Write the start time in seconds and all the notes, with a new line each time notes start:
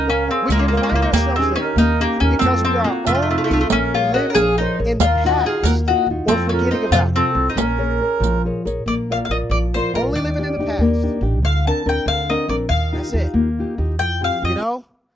Already playing: C#2 C#4
0.07 C#4 A#4 C#5 F5
0.12 A#4
0.27 C4 G#4 A#4 C#5 F5
0.49 C#2 G#3 A#3, riq
0.53 F4
0.59 A#3
0.68 A#3 A#4
0.73 C#5 F5
0.77 A#3
0.83 A#3
0.89 C#2 A#3 A#4
0.94 A#3 C#5 F5
1.02 A#3
1.12 D#2 D#3 A#3 G4, riq
1.36 C4 C#4 D#4 G4 G#4
1.56 C#4 D#4 G4
1.60 A#4
1.76 D#2 A#3 D#4 A#4, riq
1.99 A#3 C#4 D#4 G4
2.20 D#2 C#4 D#4 G4 A#4
2.39 F2 F3 C4 A4, riq
2.64 C4 F4 A4
2.84 A#3 C4 F4 F#4 A4
3.06 F2 C3 A3 F4, riq
3.15 A3
3.22 A3
3.29 A3 C4 F4 A4
3.38 A3
3.44 A3
3.50 C2 A3 C4 F4 A4, riq
3.61 A3
3.70 A#1 A#3 C#4 A#4, riq
3.94 F4 G#4 A#4 C#5
4.14 F#4 G#4 A#4 C#5 D#5
4.30 A#4 F#5
4.35 A#1 F3 G#4 F5, riq
4.58 D#4 G#4 A#4 C5 C#5
4.79 A#1 G#4 A#4 C#5
4.99 D#2 D#3 F4, riq
5.05 A#4
5.24 D#4 F4 F#4 D#5
5.45 D#4 F4 F#4 G#4 F5
5.63 D#2 A#3 A#4 F#5, riq
5.87 D#4 F4 F#4 D#5
6.07 D#2 D#4 F4 F#4
6.27 F2 F3 C4 A4, riq
6.49 C4 C#4 F4 A4 A#4
6.71 C4 D#4 F4 A4 C5
6.91 F2 C3 F4 C5, riq
7.15 C4 F4 A4
7.35 C2 C4 F4 A4
7.49 D#4 C5
7.55 A#1 A#3 C#4 A#4, riq
7.78 G#4 A#4 C#5
8.01 G#4 A#4 C#5
8.20 A#1 F3, riq
8.45 G#4 A#4 C#5
8.65 A#1 G#4 A#4 C#5, riq
8.86 A#1 A#3 D5
9.10 F4 A#4 D5 F5
9.25 F5
9.29 A#1 F4 A#4 D5 D#5
9.50 A#1 F3 D5
9.74 F4 A#4 C5 D5
9.94 A#1 F4 A#4 D5
10.13 D#2 D#3 D5
10.38 D4 D#4 G4
10.57 D#2 D4 D#4 G4
10.78 D#2 A#3
11.03 D4 D#4 G4
11.21 A1 D4 D#4 G4
11.41 D2 D3 F5
11.67 C4 D4 A#4 A5
11.86 D2 C4 D4 A#4 G5
12.06 D2 D3 F5
12.30 C4 D4 A#4 D#5
12.48 A#1 C4 D4 A#4 D5
12.68 D#2 D#3 F5
12.92 D#4 F4 G4
13.13 D#2 D#4 F4 G4
13.34 D#2 A#3
13.59 D#4 F4 G4
13.78 D#2 D#4 F4 G4
13.99 F2 F3 G5
14.21 C4 F4 G4 F5
14.42 F2 C4 F4 G4 D#5